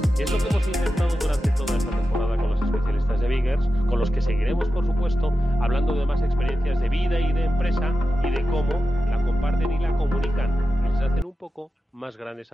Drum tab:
HH |--o---o---o---o-|----------------|----------------|----------------|
SH |xxxxxxxxxxxxxxxx|----------------|----------------|----------------|
SD |-------r--r-----|-------r--------|-------r--------|-------r--------|
BD |o---o---o---o---|----------------|----------------|----------------|

HH |----------------|----------------|
SH |----------------|----------------|
SD |-------r--r-----|-------r--------|
BD |----------------|----------------|